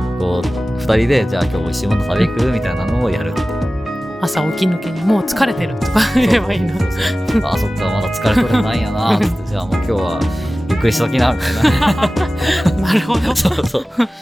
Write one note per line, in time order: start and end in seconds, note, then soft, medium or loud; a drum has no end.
0.00 0.35 B1 medium
0.00 0.19 B2 medium
0.00 0.19 D#3 medium
0.00 0.19 F#3 medium
0.00 0.20 B3 medium
0.00 0.31 B3 medium
0.00 0.19 D#4 medium
0.00 0.31 D#4 medium
0.00 0.32 F#4 medium
0.00 0.40 F#4 medium
0.00 0.32 G#4 medium
0.00 1.92 A#4 medium
0.00 0.17 B4 medium
0.00 0.57 B4 medium
0.18 0.43 F#3 soft
0.18 0.43 B3 soft
0.18 0.44 D#4 soft
0.18 0.43 B4 medium
0.18 closed hi-hat medium
0.18 floor tom medium
0.31 0.50 B3 medium
0.31 0.50 D#4 medium
0.31 0.51 F#4 medium
0.31 0.51 G#4 medium
0.43 0.64 B1 loud
0.43 0.92 B2 medium
0.43 1.41 D#3 medium
0.43 0.90 F#3 medium
0.43 0.92 B3 medium
0.43 0.93 D#4 medium
0.43 0.94 B4 medium
0.43 kick medium
0.43 snare loud
0.43 closed hi-hat medium
0.56 1.03 B3 medium
0.56 1.03 D#4 medium
0.56 1.03 F#4 medium
0.56 1.04 B4 medium
0.67 0.88 B1 medium
0.67 closed hi-hat medium
0.67 floor tom medium
0.80 snare soft
0.80 closed hi-hat soft
0.91 1.12 B1 medium
0.91 1.16 F#3 medium
0.91 1.17 B3 medium
0.91 1.16 D#4 medium
0.91 1.15 B4 medium
0.91 kick medium
0.91 closed hi-hat medium
1.16 1.37 B2 medium
1.16 1.41 F#3 soft
1.16 1.45 B3 medium
1.16 1.41 B3 soft
1.16 1.45 D#4 medium
1.16 1.41 D#4 medium
1.16 1.45 F#4 medium
1.16 1.41 B4 medium
1.16 1.46 B4 medium
1.16 closed hi-hat medium
1.16 floor tom medium
1.41 1.61 B1 medium
1.41 1.66 B2 medium
1.41 1.66 D#3 medium
1.41 1.66 F#3 medium
1.41 1.66 B3 medium
1.41 1.65 D#4 medium
1.41 1.64 B4 medium
1.41 kick medium
1.41 snare loud
1.41 closed hi-hat medium
1.53 1.81 B3 medium
1.53 1.82 D#4 medium
1.53 1.82 F#4 medium
1.53 1.82 B4 medium
1.65 1.85 B1 medium
1.65 1.91 F#3 soft
1.65 1.90 B3 soft
1.65 1.91 D#4 medium
1.65 1.90 B4 medium
1.65 closed hi-hat medium
1.89 2.30 G#1 medium
1.89 2.15 G#2 medium
1.89 2.15 D#3 medium
1.89 2.15 G#3 medium
1.89 2.18 B3 medium
1.89 2.14 B3 medium
1.89 2.18 D#4 medium
1.89 2.13 D#4 loud
1.89 2.19 G#4 medium
1.89 2.19 B4 medium
1.89 2.12 B4 medium
1.89 2.14 D#5 medium
1.89 kick medium
1.89 closed hi-hat medium
2.13 2.39 G#3 soft
2.13 2.39 B3 medium
2.13 2.39 D#4 soft
2.13 2.39 B4 medium
2.13 2.61 D#5 loud
2.13 closed hi-hat medium
2.13 floor tom medium
2.26 2.45 B3 medium
2.26 2.45 D#4 medium
2.26 2.46 G#4 medium
2.26 2.46 B4 medium
2.39 2.59 G#1 medium
2.39 2.88 G#2 medium
2.39 3.36 D#3 medium
2.39 2.86 G#3 medium
2.39 2.87 B3 medium
2.39 2.88 D#4 loud
2.39 2.89 B4 medium
2.39 kick medium
2.39 snare loud
2.39 closed hi-hat medium
2.50 2.98 B3 medium
2.50 2.98 D#4 medium
2.50 2.98 G#4 medium
2.50 2.98 B4 medium
2.63 2.83 G#1 medium
2.63 3.36 C#5 medium
2.63 closed hi-hat medium
2.63 floor tom medium
2.76 snare soft
2.76 closed hi-hat soft
2.86 3.08 G#1 loud
2.86 3.12 G#3 medium
2.86 3.12 B3 medium
2.86 3.11 D#4 medium
2.86 3.10 B4 medium
2.86 kick medium
2.86 closed hi-hat medium
3.11 3.32 G#2 medium
3.11 3.35 G#3 soft
3.11 3.40 B3 medium
3.11 3.36 B3 soft
3.11 3.36 D#4 medium
3.11 3.41 D#4 medium
3.11 3.41 G#4 medium
3.11 3.36 B4 medium
3.11 3.41 B4 medium
3.11 closed hi-hat medium
3.11 floor tom medium
3.35 3.57 G#1 medium
3.35 3.61 G#2 medium
3.35 3.61 D#3 medium
3.35 3.61 G#3 medium
3.35 3.62 B3 medium
3.35 3.62 D#4 medium
3.35 3.60 B4 medium
3.35 3.85 D#5 medium
3.35 kick medium
3.35 snare loud
3.35 closed hi-hat medium
3.48 3.61 B3 medium
3.48 3.59 D#4 medium
3.48 3.60 G#4 medium
3.48 3.61 B4 medium
3.61 3.81 C#2 medium
3.61 4.31 G#2 medium
3.61 4.10 D#4 medium
3.61 3.86 D#4 medium
3.61 4.10 F4 medium
3.61 3.86 F4 soft
3.61 3.86 G#4 medium
3.61 4.10 G#4 medium
3.61 4.11 C#5 medium
3.61 kick loud
3.61 closed hi-hat medium
3.85 4.10 C#3 medium
3.85 4.11 G#3 medium
3.85 4.11 D#4 medium
3.85 4.10 F4 medium
3.85 4.08 G#4 medium
3.85 4.31 D#5 medium
4.09 4.34 D#4 soft
4.09 4.35 F4 medium
4.09 4.34 G#4 medium
4.23 4.41 D#4 medium
4.23 4.42 F4 medium
4.23 4.42 G#4 medium
4.23 4.42 C#5 medium
4.34 4.83 C#3 medium
4.34 4.82 G#3 loud
4.34 4.83 D#4 medium
4.34 4.84 F4 loud
4.34 4.84 G#4 medium
4.34 5.53 F5 loud
4.47 4.94 D#4 medium
4.47 4.53 E4 medium
4.47 4.95 G#4 medium
4.47 4.95 C#5 medium
4.53 4.97 F4 medium
4.83 5.08 G#3 medium
4.83 5.08 D#4 medium
4.83 5.08 F4 medium
4.83 5.06 G#4 medium
4.83 snare medium
4.96 snare medium
5.07 5.36 D#4 medium
5.07 5.32 D#4 soft
5.07 5.36 F4 medium
5.07 5.32 F4 medium
5.07 5.32 G#4 soft
5.07 5.36 G#4 medium
5.07 5.37 C#5 medium
5.07 5.31 G#5 medium
5.21 high tom medium
5.32 5.57 C#3 medium
5.32 5.57 G#3 medium
5.32 5.57 D#4 medium
5.32 5.56 F4 medium
5.32 5.54 G#4 medium
5.32 5.78 F5 medium
5.32 mid tom medium
5.45 5.73 D#4 medium
5.45 5.73 F4 medium
5.45 5.73 G#4 medium
5.45 5.74 C#5 medium
5.55 5.80 D#4 soft
5.55 5.81 F4 medium
5.55 5.81 G#4 medium
5.55 floor tom medium
5.70 floor tom medium
5.80 6.21 F#1 loud
5.80 6.51 C#3 medium
5.80 6.28 F#3 medium
5.80 6.29 C#4 medium
5.80 6.09 C#4 medium
5.80 6.10 F#4 medium
5.80 6.30 F#4 loud
5.80 6.07 G#4 medium
5.80 6.10 A#4 medium
5.80 6.31 A#4 medium
5.80 6.10 C#5 medium
5.80 kick medium
5.80 closed hi-hat medium
5.80 crash medium
5.80 shaker medium
5.93 shaker medium
6.06 6.82 F#4 medium
6.06 closed hi-hat medium
6.06 shaker soft
6.18 6.84 C#4 medium
6.18 6.84 F#4 medium
6.18 6.84 A#4 medium
6.18 6.85 C#5 medium
6.18 shaker soft
6.29 6.50 F#1 medium
6.29 6.54 F#3 medium
6.29 6.55 C#4 medium
6.29 6.55 F#4 medium
6.29 6.53 A#4 medium
6.29 kick medium
6.29 snare loud
6.29 closed hi-hat medium
6.29 shaker medium
6.43 shaker soft
6.54 6.75 F#1 medium
6.54 6.78 C#4 soft
6.54 6.79 F#4 medium
6.54 6.79 A#4 medium
6.54 closed hi-hat medium
6.54 floor tom medium
6.68 snare soft
6.68 shaker medium
6.79 7.00 F#1 loud
6.79 7.03 F#3 medium
6.79 7.04 C#4 loud
6.79 7.04 F#4 loud
6.79 7.02 A#4 medium
6.79 7.26 A#4 medium
6.79 kick loud
6.79 closed hi-hat medium
6.79 shaker medium
6.92 shaker medium
7.03 7.24 F#2 medium
7.03 7.52 C#4 medium
7.03 7.54 C#4 soft
7.03 7.53 F#4 medium
7.03 7.53 F#4 soft
7.03 7.51 A#4 soft
7.03 7.53 A#4 medium
7.03 7.53 D#5 medium
7.03 closed hi-hat medium
7.03 shaker soft
7.17 shaker soft
7.28 7.48 F#1 medium
7.28 7.54 A#4 loud
7.28 kick medium
7.28 snare loud
7.28 closed hi-hat medium
7.28 shaker medium
7.40 shaker soft
7.51 8.13 G#1 medium
7.51 8.22 G#2 medium
7.51 8.22 D#3 medium
7.51 7.76 G#3 soft
7.51 8.11 B3 medium
7.51 7.77 B3 soft
7.51 7.77 D#4 medium
7.51 8.11 D#4 medium
7.51 7.76 G#4 medium
7.51 8.12 G#4 medium
7.51 8.12 B4 medium
7.51 7.79 B4 loud
7.51 kick loud
7.51 closed hi-hat medium
7.51 floor tom medium
7.51 shaker soft
7.64 shaker medium
7.76 8.26 G#2 medium
7.76 8.74 D#3 medium
7.76 8.24 G#3 medium
7.76 8.25 B3 medium
7.76 8.27 D#4 medium
7.76 8.27 G#4 loud
7.76 8.03 G#4 medium
7.76 closed hi-hat medium
7.76 shaker medium
7.89 shaker soft
8.01 9.45 G#4 medium
8.01 closed hi-hat medium
8.01 shaker soft
8.12 shaker soft
8.25 8.46 G#1 loud
8.25 8.50 G#3 medium
8.25 8.44 B3 medium
8.25 8.51 B3 medium
8.25 8.44 D#4 medium
8.25 8.49 D#4 medium
8.25 8.45 G#4 medium
8.25 8.45 B4 medium
8.25 kick medium
8.25 snare loud
8.25 closed hi-hat medium
8.25 shaker medium
8.38 shaker soft
8.49 8.70 G#1 medium
8.49 8.74 G#3 medium
8.49 9.25 B3 medium
8.49 8.74 B3 medium
8.49 9.25 D#4 medium
8.49 8.75 D#4 medium
8.49 8.74 G#4 medium
8.49 9.25 G#4 medium
8.49 9.26 B4 medium
8.49 closed hi-hat medium
8.49 floor tom medium
8.62 snare soft
8.62 shaker medium
8.73 8.95 G#1 loud
8.73 8.99 G#2 loud
8.73 8.99 D#3 loud
8.73 8.99 G#3 loud
8.73 8.99 B3 loud
8.73 8.98 D#4 loud
8.73 8.97 G#4 loud
8.73 kick loud
8.73 closed hi-hat medium
8.73 shaker medium
8.86 shaker medium
8.98 9.18 G#2 loud
8.98 9.49 G#3 soft
8.98 9.49 B3 soft
8.98 9.48 D#4 medium
8.98 9.46 G#4 medium
8.98 closed hi-hat medium
8.98 shaker medium
9.13 shaker soft
9.23 9.43 G#1 medium
9.23 kick loud
9.23 snare loud
9.23 closed hi-hat medium
9.23 shaker medium
9.36 shaker soft
9.47 9.68 G#1 medium
9.47 9.71 G#3 soft
9.47 9.72 B3 soft
9.47 9.72 D#4 soft
9.47 9.72 G#4 medium
9.47 closed hi-hat medium
9.47 floor tom medium
9.47 shaker medium
9.60 shaker medium
9.71 10.12 D#2 loud
9.71 10.41 A#2 medium
9.71 10.25 D#3 medium
9.71 10.20 F#3 medium
9.71 10.00 C#4 medium
9.71 10.21 C#4 loud
9.71 10.00 D#4 medium
9.71 10.22 D#4 medium
9.71 10.01 F#4 medium
9.71 9.80 G#4 loud
9.71 10.22 A#4 medium
9.71 10.01 A#4 medium
9.71 kick loud
9.71 closed hi-hat medium
9.71 shaker medium
9.84 shaker medium
9.97 10.43 F#4 loud
9.97 closed hi-hat medium
9.97 shaker soft
10.07 10.74 C#4 medium
10.07 10.74 D#4 medium
10.07 10.75 F#4 medium
10.07 10.75 A#4 medium
10.07 shaker medium
10.20 10.41 D#2 loud
10.20 10.45 F#3 medium
10.20 10.46 C#4 medium
10.20 10.46 D#4 medium
10.20 10.44 A#4 medium
10.20 kick medium
10.20 snare loud
10.20 closed hi-hat medium
10.20 shaker medium
10.34 shaker soft
10.44 10.65 D#2 loud
10.44 10.69 D#4 medium
10.44 10.70 A#4 medium
10.44 closed hi-hat medium
10.44 floor tom medium
10.48 10.69 C#4 medium
10.58 snare soft
10.58 shaker soft
10.69 10.90 D#2 loud
10.69 10.94 D#3 medium
10.69 10.94 F#3 medium
10.69 10.95 C#4 loud
10.69 10.94 D#4 loud
10.69 11.19 A#4 loud
10.69 10.92 A#4 loud
10.69 kick loud
10.69 closed hi-hat medium
10.69 shaker medium
10.83 shaker medium
10.93 11.13 D#3 medium
10.93 11.50 C#4 medium
10.93 11.51 D#4 medium
10.93 11.44 D#4 soft
10.93 11.51 F#4 medium
10.93 11.41 A#4 medium
10.93 11.51 A#4 medium
10.93 closed hi-hat medium
10.93 shaker soft
10.97 11.45 C#4 medium
11.08 shaker soft
11.18 11.39 D#2 medium
11.18 11.65 A#4 medium
11.18 kick loud
11.18 snare loud
11.18 closed hi-hat medium
11.18 shaker medium
11.31 shaker soft
11.42 11.63 D#2 medium
11.42 11.67 C#4 soft
11.42 11.68 D#4 medium
11.42 11.67 A#4 medium
11.42 closed hi-hat medium
11.42 floor tom medium
11.42 shaker medium
11.56 shaker medium
11.66 12.08 D#2 loud
11.66 12.37 D#3 medium
11.66 12.17 D#3 medium
11.66 12.16 F#3 medium
11.66 12.05 C#4 medium
11.66 12.17 C#4 loud
11.66 12.05 D#4 medium
11.66 12.17 D#4 medium
11.66 12.05 F#4 medium
11.66 12.05 B4 medium
11.66 12.18 B4 medium
11.66 kick loud
11.66 closed hi-hat medium
11.66 shaker medium
11.70 12.38 G#4 medium
11.80 shaker medium
11.92 closed hi-hat medium
11.92 shaker soft
12.04 shaker soft
12.15 12.36 D#2 loud
12.15 12.41 F#3 medium
12.15 12.35 C#4 medium
12.15 12.42 C#4 medium
12.15 12.35 D#4 medium
12.15 12.41 D#4 medium
12.15 12.35 F#4 medium
12.15 12.35 B4 medium
12.15 kick medium
12.15 snare loud
12.15 closed hi-hat medium
12.15 shaker medium
12.19 12.39 B4 medium
12.28 shaker soft
12.39 12.61 D#2 medium
12.39 13.15 C#4 medium
12.39 12.65 C#4 medium
12.39 13.16 D#4 medium
12.39 12.66 D#4 medium
12.39 13.16 F#4 medium
12.39 12.65 B4 medium
12.39 13.16 B4 loud
12.39 closed hi-hat medium
12.39 floor tom medium
12.53 snare soft
12.53 shaker medium
12.65 12.86 D#2 loud
12.65 12.90 D#3 medium
12.65 12.90 F#3 medium
12.65 12.90 C#4 medium
12.65 12.90 D#4 medium
12.65 12.88 B4 loud
12.65 kick medium
12.65 closed hi-hat medium
12.65 shaker medium
12.78 shaker medium
12.90 13.10 D#3 medium
12.90 13.63 C#4 soft
12.90 13.64 D#4 soft
12.90 13.63 B4 medium
12.90 closed hi-hat medium
12.90 shaker soft
13.03 shaker soft
13.14 13.34 D#2 medium
13.14 kick loud
13.14 snare loud
13.14 closed hi-hat loud
13.14 shaker medium
13.27 shaker soft
13.38 13.58 D#2 medium
13.38 closed hi-hat medium
13.38 floor tom medium
13.38 shaker soft
13.51 shaker medium
13.62 13.69 F#1 loud
13.62 13.69 C#3 medium
13.62 13.69 F#3 medium
13.62 13.69 A#3 medium
13.62 13.69 C#4 medium
13.62 13.69 F#4 medium
13.62 13.69 A#4 medium
13.62 13.69 A#4 loud
13.62 kick loud
13.62 closed hi-hat medium
13.62 shaker medium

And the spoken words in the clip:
こう、二人でじゃあ今日美味しいもの食べ行くみたいなのをやるっていう。朝起き抜けにもう疲れてるとか言えばいいなそうそうあ、そっか、まだ疲れとれてないんやな、 つって、じゃあもう今日はゆっくりしときな、みたいな。なるほど そうそう。